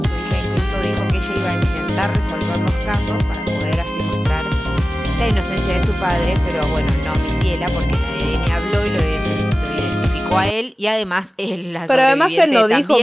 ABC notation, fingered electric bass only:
X:1
M:4/4
L:1/16
Q:1/4=114
K:Ab
V:1 name="Fingered electric bass" clef=bass
A,,, z A,, A,, A,,,2 A,, A,, A,,, z A,, A,, A,,, z A,, A,, | A,,, z A,, A,, A,,,2 A,, A,, A,,, z A,, A,, A,,, z A,, A,, | E,, z B,,, B,,, E,,2 B,,, B,,, E,, z B,,, B,,, E,, z B,,, B,,, | E,, z B,,, B,,, E,,2 B,,, B,,, E,, z B,,, B,,, E,, z B,,, B,,, |
z2 A,, A,, A,,,2 A,, A,, A,,, z A,, A,, A,,, z A,, A,, |]